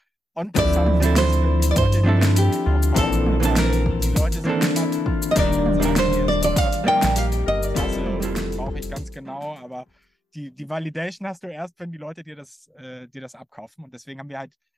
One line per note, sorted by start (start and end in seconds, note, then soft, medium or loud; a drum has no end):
0.55 1.73 D2 medium
0.55 0.98 F3 medium
0.55 0.98 C4 medium
0.55 2.95 C4 medium
0.55 0.98 D4 medium
0.55 0.99 E4 medium
0.55 0.99 A4 medium
0.55 1.17 D5 loud
0.55 kick loud
0.55 open hi-hat medium
0.55 cabasa soft
0.73 cabasa soft
0.86 mid tom medium
1.00 2.02 F3 medium
1.00 2.02 C4 medium
1.00 2.03 D4 medium
1.00 open hi-hat soft
1.00 cabasa medium
1.04 2.04 E4 medium
1.04 2.04 A4 medium
1.16 1.70 C5 medium
1.16 snare medium
1.16 mid tom medium
1.16 open hi-hat medium
1.16 cabasa medium
1.32 open hi-hat soft
1.32 cabasa soft
1.62 open hi-hat soft
1.62 cabasa medium
1.71 1.77 D5 medium
1.76 2.48 G2 medium
1.76 2.39 C5 medium
1.76 kick loud
1.76 open hi-hat medium
1.76 cabasa medium
1.92 open hi-hat soft
1.92 cabasa soft
2.03 2.91 F3 medium
2.03 2.92 C4 medium
2.03 2.93 D4 medium
2.03 4.45 D4 medium
2.03 2.93 E4 medium
2.03 mid tom medium
2.08 2.94 A4 medium
2.22 snare medium
2.22 open hi-hat soft
2.22 cabasa medium
2.36 2.72 E4 medium
2.36 2.99 G4 medium
2.36 open hi-hat medium
2.36 cabasa medium
2.52 open hi-hat soft
2.52 cabasa soft
2.66 2.92 D2 medium
2.66 4.82 F4 medium
2.82 cabasa medium
2.94 4.13 A#1 medium
2.94 3.38 E3 medium
2.94 3.38 A#3 medium
2.94 5.95 C4 medium
2.94 3.38 C4 medium
2.94 3.39 D4 medium
2.94 3.39 A4 medium
2.94 3.58 A4 medium
2.94 kick loud
2.94 open hi-hat medium
2.94 cabasa medium
3.13 cabasa soft
3.26 mid tom medium
3.40 4.42 E3 medium
3.40 4.42 A#3 medium
3.40 4.43 C4 medium
3.40 open hi-hat soft
3.40 cabasa medium
3.44 4.43 D4 medium
3.44 4.44 A5 medium
3.56 4.43 A#4 medium
3.56 snare medium
3.56 mid tom medium
3.56 open hi-hat medium
3.56 cabasa medium
3.73 open hi-hat soft
3.73 cabasa soft
3.86 kick medium
4.02 open hi-hat soft
4.02 cabasa medium
4.16 kick loud
4.16 open hi-hat medium
4.16 cabasa medium
4.32 open hi-hat soft
4.32 cabasa soft
4.44 5.32 E3 medium
4.44 5.32 A#3 medium
4.44 5.33 C4 medium
4.44 5.35 D4 medium
4.44 5.34 D4 medium
4.49 5.34 A4 medium
4.62 snare medium
4.62 open hi-hat soft
4.62 cabasa medium
4.76 5.12 E4 medium
4.76 open hi-hat medium
4.76 cabasa medium
4.92 open hi-hat soft
4.92 cabasa soft
5.06 7.58 F4 medium
5.06 kick medium
5.22 cabasa medium
5.31 5.37 D#5 medium
5.35 6.53 D#1 medium
5.35 5.79 D#3 medium
5.35 5.78 G3 medium
5.35 5.78 A#3 medium
5.35 6.92 D4 medium
5.35 5.79 D4 medium
5.35 5.79 A#4 loud
5.35 5.98 D5 loud
5.35 kick loud
5.35 open hi-hat medium
5.35 cabasa soft
5.53 cabasa soft
5.66 mid tom medium
5.80 6.82 G3 medium
5.80 6.82 A#3 medium
5.80 6.83 D4 medium
5.80 open hi-hat soft
5.80 cabasa medium
5.84 6.83 D#3 medium
5.84 6.84 A#4 medium
5.96 6.25 C5 medium
5.96 snare medium
5.96 mid tom medium
5.96 open hi-hat medium
5.96 cabasa medium
6.13 open hi-hat soft
6.13 cabasa soft
6.28 6.42 D5 medium
6.43 6.58 D5 medium
6.43 open hi-hat soft
6.43 cabasa medium
6.56 6.87 F5 loud
6.56 kick loud
6.56 open hi-hat medium
6.56 cabasa medium
6.72 open hi-hat soft
6.72 cabasa soft
6.84 7.72 G3 medium
6.84 7.72 A#3 medium
6.84 9.33 D#4 medium
6.84 7.73 D#4 medium
6.84 7.73 D5 medium
6.84 mid tom medium
6.88 7.74 A#4 medium
6.88 7.17 G5 loud
7.02 7.43 A#1 medium
7.02 snare medium
7.02 open hi-hat soft
7.02 cabasa medium
7.16 9.51 G4 medium
7.16 7.26 F5 loud
7.16 open hi-hat medium
7.16 cabasa medium
7.32 open hi-hat soft
7.32 cabasa soft
7.46 7.72 G1 medium
7.46 9.58 A#4 medium
7.46 7.64 D#5 loud
7.63 7.77 D5 medium
7.63 cabasa medium
7.75 8.93 F1 medium
7.75 8.18 G3 medium
7.75 8.18 C4 medium
7.75 10.76 C4 medium
7.75 8.18 E4 medium
7.75 8.19 F4 medium
7.75 8.19 A4 loud
7.75 9.53 A4 medium
7.75 kick loud
7.75 open hi-hat medium
7.75 cabasa soft
7.92 open hi-hat soft
7.92 cabasa soft
8.06 mid tom medium
8.20 9.22 G3 medium
8.20 9.22 C4 medium
8.20 9.23 E4 medium
8.20 9.23 F4 medium
8.20 open hi-hat soft
8.20 cabasa medium
8.25 9.24 A4 medium
8.36 snare medium
8.36 mid tom medium
8.36 open hi-hat medium
8.36 cabasa medium
8.52 open hi-hat soft
8.52 cabasa soft
8.66 kick medium
8.82 open hi-hat soft
8.82 cabasa medium
8.96 kick loud
8.96 open hi-hat medium
8.96 cabasa medium
9.12 open hi-hat soft
9.12 cabasa soft
9.25 9.37 G3 medium
9.25 9.37 C4 medium
9.25 9.37 E4 medium
9.25 9.62 E4 medium
9.25 9.38 F4 medium
9.25 9.38 A4 medium
9.25 mid tom medium
9.40 10.12 G3 medium
9.40 10.12 C4 medium
9.40 10.13 E5 medium
9.40 snare medium
9.40 open hi-hat soft
9.40 cabasa medium
9.44 10.14 F3 medium
9.44 10.14 A4 loud
9.56 12.09 F4 medium
9.56 open hi-hat medium
9.56 cabasa medium
9.72 open hi-hat soft
9.72 cabasa soft
9.86 10.12 F1 loud
9.86 12.22 G4 medium
9.86 kick medium
10.02 cabasa medium